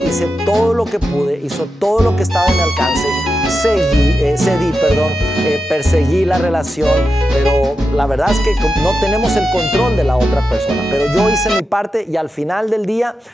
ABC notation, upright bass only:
X:1
M:4/4
L:1/8
Q:"Swing" 1/4=124
K:Bmix
V:1 name="Upright bass" clef=bass
^E,,4 C,4 | F,,2 E,,2 D,,2 C,,2 | B,,,4 F,,4 | E,,4 B,,,4 |
A,,,2 F,,,2 G,,,2 A,,,2 | B,,,4 F,,,4 |]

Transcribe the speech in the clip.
Hice todo lo que pude, hizo todo lo que estaba a mi alcance, seguí, eh, cedí, perdón, eh, perseguí la relación, pero la verdad es que no tenemos el control de la otra persona, pero yo hice mi parte y al final del día